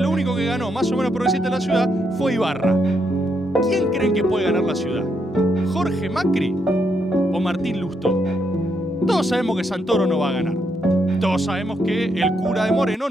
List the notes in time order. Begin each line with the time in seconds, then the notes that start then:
Already playing: F#2 C#5
0.36 C#3
0.81 F#3 A3 E4
1.26 F#3 F#5
1.70 F#3 A3 E4 E5
2.19 C#3
2.62 F#2 C#5
3.10 C#3
3.55 G#3 B3 E4 B4
3.79 A4
4.00 G#3 G#4
4.24 F#4
4.45 G#3 B3 E4 G#4
4.91 C#3
5.35 F#2 A4
5.79 C#3
6.24 F#3 C#4 E4
6.67 F#3 D5
7.12 F#3 C#4 E4 C#5
7.59 C#3
8.05 F#2 B4
8.54 E3
9.01 F#3 B3 E4
9.48 F#3
9.91 F#3 B3 E4 B4
10.39 E3
10.83 F#2 C#5
11.32 C#3
11.79 F#3 A3 E4
12.22 F#3 F#5
12.45 D5
12.69 F#3 A3 E4 E5